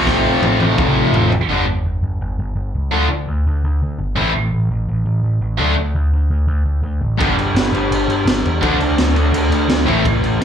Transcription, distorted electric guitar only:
0.00 1.29 F2 loud
0.00 1.30 C3 loud
0.00 1.31 F3 medium
0.00 0.74 A3 loud
1.49 1.63 G2 medium
1.49 1.63 D3 loud
1.49 1.64 G3 loud
2.91 3.06 D3 loud
2.91 3.06 A3 loud
2.91 3.06 D4 loud
4.16 4.30 A2 loud
4.16 4.31 E3 loud
4.16 4.31 A3 loud
5.58 5.73 D3 medium
5.58 5.73 A3 loud
5.58 5.73 D4 loud
7.19 7.33 G2 loud
7.19 7.34 D3 loud
7.19 7.34 G3 loud
8.61 8.76 D3 loud
8.61 8.76 A3 medium
8.61 8.77 D4 loud
9.86 10.01 A2 medium
9.86 10.01 E3 loud
9.86 10.02 A3 medium

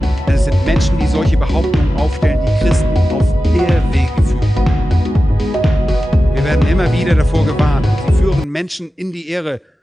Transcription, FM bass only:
0.03 0.13 C#2 loud
0.27 0.46 F#1 loud
0.52 0.62 F#2 loud
0.66 0.96 F#1 medium
1.01 1.11 C#2 loud
1.25 1.35 F#1 loud
1.49 1.60 C#2 loud
1.74 1.84 E2 medium
1.98 2.08 C#2 loud
2.23 2.41 G#1 loud
2.47 2.57 G#2 medium
2.61 2.91 G#1 medium
2.96 3.06 F2 loud
3.20 3.30 G#1 loud
3.44 3.55 D#2 loud
3.69 3.79 F#2 medium
3.93 4.03 D#2 medium
4.18 4.36 G#1 loud
4.42 4.52 G#2 loud
4.57 4.86 G#1 medium
4.91 5.01 F2 loud
5.30 5.37 G#2 medium
5.88 6.07 F#1 medium
6.13 6.31 C#2 loud
6.37 6.47 C#3 loud
6.52 6.81 C#2 medium
6.86 6.96 A#2 loud
7.10 7.21 C#2 loud
7.35 7.45 G#2 loud
7.59 7.69 B2 loud
7.84 7.94 G#2 loud
8.08 8.27 C#2 loud
8.32 8.43 C#3 loud

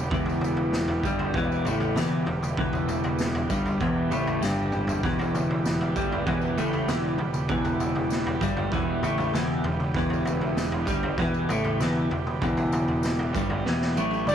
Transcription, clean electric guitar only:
0.12 1.03 E2 medium
1.05 1.34 G2 medium
1.35 1.65 E2 loud
1.66 1.96 A2 loud
1.96 2.26 E2 loud
2.27 2.52 E2 medium
2.58 3.50 E2 loud
3.50 3.80 G2 medium
3.81 4.11 E2 loud
4.11 4.41 A2 medium
4.42 5.03 G2 loud
5.04 5.95 E2 medium
5.96 6.26 G2 medium
6.27 6.57 E2 loud
6.57 6.87 A2 loud
6.89 7.18 E2 loud
7.19 7.44 E2 medium
7.50 8.41 E2 medium
8.41 8.71 G2 loud
8.73 9.03 E2 loud
9.04 9.33 A2 loud
9.35 9.64 E2 loud
9.66 9.90 E2 medium
9.96 10.87 E2 loud
10.88 11.18 G2 medium
11.19 11.49 E2 loud
11.50 11.80 A2 loud
11.81 12.10 E2 loud
12.11 12.36 E2 medium
12.42 13.34 E2 loud
13.35 13.65 G2 medium
13.66 13.97 E2 loud
13.98 14.28 A2 medium
14.28 14.34 G2 loud

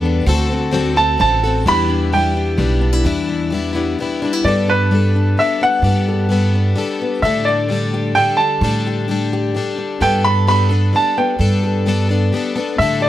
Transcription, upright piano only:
0.97 1.19 A5 medium
1.21 1.68 A5 medium
1.68 2.15 B5 loud
2.13 2.79 G5 medium
4.45 4.69 D5 medium
4.70 5.40 B4 medium
5.39 5.62 E5 medium
5.63 6.51 F#5 medium
7.22 7.47 E5 medium
7.45 8.17 D5 medium
8.15 8.39 G5 medium
8.37 9.27 A5 medium
10.02 10.26 G5 medium
10.24 10.46 B5 medium
10.48 10.91 B5 medium
10.96 11.17 A5 medium
11.18 11.83 G5 medium
12.78 13.00 E5 medium
13.02 13.08 D5 medium

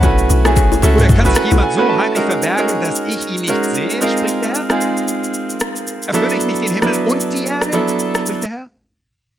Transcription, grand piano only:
0.00 0.36 A3 medium
0.00 0.36 C#4 medium
0.00 0.36 E4 medium
0.00 0.36 F#4 medium
0.00 0.18 C#5 medium
0.00 0.17 F#5 medium
0.04 0.36 B4 loud
0.45 0.76 A3 medium
0.45 0.76 C#4 medium
0.45 0.76 E4 medium
0.45 0.76 F#4 medium
0.45 0.77 G#4 loud
0.82 1.15 A3 medium
0.82 1.15 C#4 medium
0.82 1.16 E4 medium
0.82 1.16 F#4 medium
0.82 1.16 A4 loud
1.24 1.65 A3 medium
1.24 1.65 C#4 medium
1.24 1.66 E4 medium
1.24 1.66 F#4 medium
1.24 1.66 B4 loud
1.36 1.61 F#5 medium
1.63 1.87 G#5 medium
1.77 2.09 A3 medium
1.77 2.09 C#4 medium
1.77 2.09 E4 medium
1.77 2.09 F#4 medium
1.77 2.09 B4 loud
1.89 2.14 A5 medium
2.15 2.48 G#3 medium
2.15 2.48 C#4 medium
2.15 2.48 D#4 medium
2.15 2.49 F#4 medium
2.15 2.49 A#4 medium
2.57 3.31 G#3 medium
2.57 3.31 C#4 medium
2.57 3.31 D#4 medium
2.57 3.31 F#4 medium
2.57 3.32 A#4 medium
3.48 3.99 G#3 medium
3.48 4.01 C#4 medium
3.48 4.00 D#4 medium
3.48 4.02 F#4 medium
3.48 4.01 A#4 medium
4.01 4.54 G#3 medium
4.01 4.54 C4 medium
4.01 4.55 D#4 medium
4.01 4.55 F4 medium
4.01 4.55 A#4 medium
4.69 5.54 G#3 medium
4.69 5.54 C4 medium
4.69 5.54 D#4 medium
4.69 5.54 F4 medium
4.69 5.55 G#4 medium
6.13 6.67 F#3 medium
6.13 6.67 B3 medium
6.13 6.67 D4 medium
6.13 6.67 E4 medium
6.13 6.67 A4 medium
6.82 7.55 F#3 medium
6.82 7.56 B3 medium
6.82 7.56 D4 medium
6.82 7.56 E4 medium
6.82 7.56 B4 medium
7.73 8.38 F#3 medium
7.73 8.38 B3 medium
7.73 8.39 D4 medium
7.73 8.39 E4 medium
7.73 8.39 A4 medium

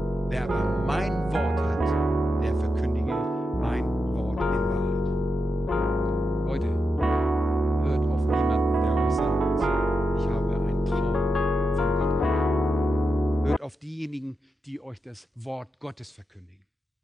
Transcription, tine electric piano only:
0.00 0.10 F#3 medium
0.00 0.11 F4 medium
0.00 0.12 G#4 medium
0.00 0.13 A#4 medium
0.00 1.79 B4 soft
0.00 1.79 E5 medium
0.46 1.41 F3 medium
0.46 1.40 F#3 medium
0.46 0.92 G#4 medium
0.51 0.92 A#4 medium
0.92 1.33 C#5 medium
0.92 1.33 F#5 medium
1.35 1.56 A#4 medium
1.35 1.55 F5 medium
1.35 1.75 G#5 medium
1.57 1.98 G#4 soft
1.57 1.98 C#5 medium
1.77 2.71 D3 medium
1.77 2.72 B3 medium
1.77 2.73 E4 medium
1.82 2.74 F#4 medium
3.07 4.01 D3 medium
3.07 4.02 B3 medium
3.07 4.03 E4 medium
3.12 4.04 A4 medium
4.37 5.31 F#3 medium
4.37 5.32 F4 medium
4.37 5.33 G#4 medium
4.41 5.34 A#4 medium
5.68 6.62 F#3 medium
5.68 6.63 F4 medium
5.68 6.64 G#4 medium
5.72 6.64 A#4 medium
6.98 7.92 D3 medium
6.98 7.93 B3 medium
6.98 7.94 E4 medium
7.03 7.95 F#4 medium
8.29 9.23 D3 medium
8.29 8.73 B3 medium
8.29 8.73 E4 medium
8.33 8.75 F#4 medium
8.74 8.95 B3 soft
8.74 8.94 E4 medium
8.97 9.17 C#4 medium
8.97 9.16 F#4 medium
9.18 9.38 D4 medium
9.18 9.38 G#4 medium
9.41 9.81 E4 soft
9.41 9.81 A4 medium
9.59 10.54 F#3 medium
9.59 10.54 F4 medium
9.59 10.55 G#4 medium
9.64 10.56 A#4 medium
10.92 11.12 F4 medium
10.92 11.12 A#4 medium
11.15 11.34 G#4 medium
11.15 11.34 C#5 medium
11.35 11.76 G#4 medium
11.35 11.76 C#5 medium
11.78 11.99 F4 medium
11.78 11.99 A#4 medium
12.01 12.41 D#4 medium
12.01 12.41 G#4 medium
12.20 13.14 D3 medium
12.20 13.15 B3 medium
12.20 13.16 E4 medium
12.25 13.17 F#4 medium
13.50 13.57 D3 medium
13.50 13.57 B3 medium
13.50 13.57 E4 medium

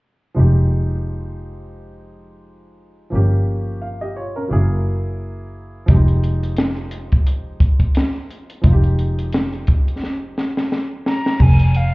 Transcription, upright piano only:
0.34 3.07 F3 medium
0.34 3.08 G#3 soft
0.34 3.09 D#4 medium
0.39 3.10 G4 medium
3.10 4.46 F3 medium
3.10 4.47 A#3 medium
3.10 3.81 C#4 medium
3.15 3.81 G4 medium
3.82 4.00 F5 medium
4.01 4.16 G4 soft
4.01 4.15 D#5 medium
4.16 4.35 F4 soft
4.16 4.35 C#5 medium
4.36 4.69 C#4 soft
4.36 4.69 A#4 medium
4.48 5.84 F#3 medium
4.48 5.85 A#3 medium
4.48 5.86 E4 medium
4.53 5.87 G#4 medium
5.86 8.59 F3 medium
5.86 5.96 G3 soft
5.86 8.61 D#4 medium
5.91 8.62 G#3 medium
5.91 8.61 G4 medium
8.61 11.35 F3 medium
8.61 11.36 G#3 soft
8.61 11.36 D#4 medium
8.67 8.73 F4 soft
8.73 11.40 G4 medium

